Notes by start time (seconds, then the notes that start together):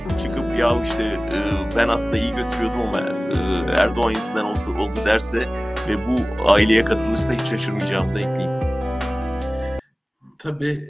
Already playing: E3 G#3 D4 F#4
0.05 F#3 G3
0.09 A1 A2 B3 E4, kick, closed hi-hat
0.15 C#5
0.29 G3
0.50 F#4
0.70 A1 C#4, kick
0.90 F#4 C#5, clap, closed hi-hat
1.11 C#4
1.31 G3 D4, closed hi-hat
1.51 A1 C#4, kick
1.71 A2 C#4, closed hi-hat
1.92 G3
2.12 A1 F#4, kick
2.32 B3 C#4
2.53 F#4, clap, closed hi-hat
2.73 C#4
2.91 F#3 G3 B3 C#4, closed hi-hat
2.96 E4
3.14 C#4
3.29 D3 F#3
3.34 B1 A3 B3, kick, closed hi-hat
3.39 C#4
3.54 D4
3.74 B3 C#5
3.95 A4
4.15 B3 C#5, clap, closed hi-hat
4.35 A4
4.55 B1 D4, kick, closed hi-hat
4.75 A4
4.96 A3 B3, closed hi-hat
5.16 D4
5.37 F#3 C#5
5.57 A4
5.77 C#5, clap, closed hi-hat
5.97 A4
6.17 B1 D4, closed hi-hat
6.38 A4
6.54 D3 E3
6.58 C2 C3 G3 E4, kick, closed hi-hat
6.63 B4
6.78 B3
6.99 G4
7.18 C3 E4, kick
7.39 G4, clap, closed hi-hat
7.59 E4
7.80 B3 D4, closed hi-hat
7.99 C3 E4, kick
8.20 C3 C4, closed hi-hat
8.61 C2 G4 B4, kick
8.81 B3 E4
8.86 D5
9.01 G4, clap, closed hi-hat
9.22 E4
9.42 C4, closed hi-hat
9.62 E4